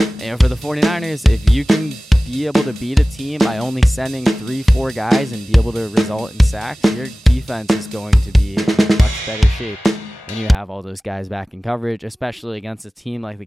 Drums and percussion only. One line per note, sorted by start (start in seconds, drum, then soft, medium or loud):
0.19 open hi-hat medium
0.40 kick loud
0.40 open hi-hat medium
0.62 open hi-hat medium
0.82 snare loud
0.82 open hi-hat medium
1.04 open hi-hat medium
1.26 kick loud
1.26 open hi-hat medium
1.47 kick medium
1.47 open hi-hat medium
1.69 snare loud
1.69 open hi-hat medium
1.91 open hi-hat medium
2.12 kick loud
2.12 open hi-hat medium
2.33 open hi-hat medium
2.55 snare loud
2.55 open hi-hat medium
2.76 open hi-hat medium
2.97 kick loud
2.97 open hi-hat medium
3.19 open hi-hat medium
3.40 snare loud
3.40 open hi-hat medium
3.61 open hi-hat medium
3.83 kick loud
3.83 open hi-hat medium
4.05 open hi-hat medium
4.26 snare loud
4.26 open hi-hat medium
4.47 open hi-hat medium
4.68 kick loud
4.68 open hi-hat medium
4.90 open hi-hat medium
5.11 snare loud
5.11 open hi-hat medium
5.33 open hi-hat medium
5.54 kick loud
5.54 open hi-hat medium
5.76 open hi-hat medium
5.97 snare loud
5.97 open hi-hat medium
6.18 open hi-hat medium
6.40 kick loud
6.40 open hi-hat medium
6.61 open hi-hat medium
6.83 snare loud
6.83 open hi-hat medium
7.05 open hi-hat medium
7.26 kick loud
7.26 open hi-hat medium
7.48 open hi-hat medium
7.69 snare loud
7.69 open hi-hat medium
7.91 open hi-hat medium
8.13 kick loud
8.13 open hi-hat medium
8.35 kick medium
8.35 open hi-hat medium
8.57 snare medium
8.68 snare medium
8.79 snare loud
8.90 snare medium
8.99 kick loud
8.99 crash loud
8.99 crash medium
9.43 kick loud
9.43 crash medium
9.85 snare loud
9.85 crash medium
10.29 crash medium
10.50 kick loud